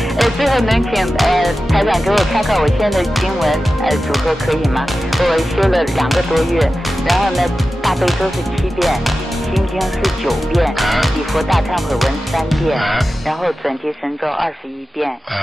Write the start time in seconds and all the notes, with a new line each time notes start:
Already playing: F3 C4 C#4 A#4
0.10 A#1 C4, open hi-hat
0.22 A#1 C3, kick, clap, closed hi-hat
0.34 F3, closed hi-hat
0.46 A#1 C3, open hi-hat
0.59 A#1 A#3, closed hi-hat
0.71 D#1 D#3 F#3 A#3 D#4 F#4, kick, closed hi-hat
0.83 A#3, closed hi-hat
0.96 D#1 D#3, open hi-hat
1.08 D#1 D#4, closed hi-hat
1.20 D#1 D#3 G#4, kick, clap, closed hi-hat
1.32 F#4, closed hi-hat
1.45 D#1 D#3 A#4, open hi-hat
1.57 D#1 A#3, closed hi-hat
1.69 D#2 D#3, kick, closed hi-hat
1.82 D#4, closed hi-hat
1.94 D#1 D#3 A#4, open hi-hat
2.06 D#1 F#4, closed hi-hat
2.19 D#1 D#3 C#5, kick, clap, closed hi-hat
2.31 A#3, closed hi-hat
2.43 D#1 D#3 D#5, open hi-hat
2.55 D#1 D#4, closed hi-hat
2.68 G#1 C3 G#3 C4 D#4 A#4 C5, kick, closed hi-hat
2.80 G#3, closed hi-hat
2.92 D#1 C3, open hi-hat
3.05 D#1 A#3, closed hi-hat
3.17 G#1 C3, kick, clap, closed hi-hat
3.29 C4, closed hi-hat
3.41 G#1 C3 C5, open hi-hat
3.54 G#1 G#3, closed hi-hat
3.66 D#2 C3, kick, clap, closed hi-hat
3.78 A#3, closed hi-hat
3.91 D#2 G#3, open hi-hat
4.03 D#2 D#3, open hi-hat
4.15 G#1 C4, kick, clap, closed hi-hat
4.28 C3, closed hi-hat
4.40 G#1 C3, open hi-hat
4.52 G#1 C3, closed hi-hat
4.64 A#1 C3 F3 C4 C#4, kick, closed hi-hat
4.77 F3, closed hi-hat
4.89 A#1 C3, clap, open hi-hat
5.01 A#1 A#3, closed hi-hat
5.14 A#1 C3, kick, clap, closed hi-hat
5.26 C4, closed hi-hat
5.38 A#1 C3, open hi-hat
5.50 A#1 F3, closed hi-hat
5.63 A#2 C3, kick, closed hi-hat
5.75 A#3, closed hi-hat
5.87 A#1 C3, open hi-hat
6.00 A#1 C4, closed hi-hat
6.12 A#1 C3, kick, clap, closed hi-hat
6.24 F3, closed hi-hat
6.37 A#1 C3, open hi-hat
6.49 A#1 A#3, closed hi-hat
6.61 F1 C3 G#4, kick, closed hi-hat
6.73 F3, closed hi-hat
6.86 F1 C3, clap, open hi-hat
6.98 F1 A#3, closed hi-hat
7.10 A#1 C3, kick, clap, closed hi-hat
7.23 C4, closed hi-hat
7.35 A#1 C3, open hi-hat
7.47 A#1 F3, closed hi-hat
7.60 A#1 C3, kick, clap, closed hi-hat
7.72 A#3, closed hi-hat
7.84 A#1 C3, open hi-hat
7.96 A#1 C4, open hi-hat
8.09 A#1 C3, kick, clap, closed hi-hat
8.21 F3, closed hi-hat
8.33 A#1 C3, open hi-hat
8.46 A#1 A#3, closed hi-hat
8.58 D#1 D#3 F#3 A#3 D#4 A#4, kick, closed hi-hat
8.70 A#3, closed hi-hat
8.82 D#1 D#3, clap, open hi-hat
8.95 D#1 D#4, closed hi-hat
9.07 D#1 D#3, kick, clap, closed hi-hat
9.19 F#4, closed hi-hat
9.32 D#1 D#3, open hi-hat
9.44 D#1 A#3, closed hi-hat
9.56 D#2 D#3, kick, closed hi-hat
9.69 D#4, closed hi-hat
9.81 D#1 D#3, open hi-hat
9.93 D#1 F#4, closed hi-hat
10.05 D#1 D#3, kick, clap, closed hi-hat
10.18 A#3, closed hi-hat
10.30 D#1 D#3, open hi-hat
10.42 D#1 D#4, closed hi-hat
10.55 G#1 C3 G#3 C4, kick, closed hi-hat
10.67 G#3, closed hi-hat
10.79 D#1 C3, clap, open hi-hat
10.92 D#1 A#3, closed hi-hat
11.04 G#1 C3, kick, clap, closed hi-hat
11.16 C4, closed hi-hat
11.28 G#1 C3, open hi-hat
11.41 G#1 G#3, closed hi-hat
11.53 G#1 C3, kick, clap, closed hi-hat
11.65 A#3, closed hi-hat
11.78 G#1 C3, open hi-hat
11.90 G#1 C4, open hi-hat
12.02 G#1 C3, kick, clap, closed hi-hat
12.14 G#3, closed hi-hat
12.27 G#1 C3, open hi-hat
12.39 G#1 A#3, closed hi-hat
12.51 D#1 D#3 F#3 A#3 D#4 A#4, kick, snare
13.01 D#1 D#3, kick, crash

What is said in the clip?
呃，最后能请呃台长给我看看我现在经文呃组合可以吗？我修了两个多月，然后呢大悲咒是七遍，心经是九遍，啊礼佛大忏悔文三遍，啊然后准提神咒二十一遍，